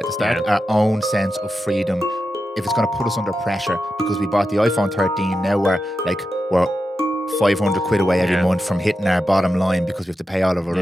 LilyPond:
\new Staff \with { instrumentName = "Music box" } { \time 6/8 \key aes \major \tempo 4. = 60 << { c'''4. ees'''4. | des'''4 bes''8 c'''4 des'''8 | ees'''4 f'''8 ees'''4 g'''8 | ees'''4. des'''4 bes''8 |
aes''2~ aes''8 r8 | } \\ { aes'8 c''8 ees''8 c''8 ees''8 c''8 | f'8 aes'8 f''8 aes''8 f''8 aes'8 | ees'8 ees''8 bes'8 bes''8 g''8 bes'8 | aes'8 c''8 <c'' aes''>8 ees'8 bes'8 <bes' g''>8 |
aes'8 c''8 ees''8 c''8 ees''8 c''8 | } >> }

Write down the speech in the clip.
at the start, our own sense of freedom. If it's going to put us under pressure because we bought the iPhone 13, now we're like we're 500 quid away every Yeah. month from hitting our bottom line because we have to pay all of our other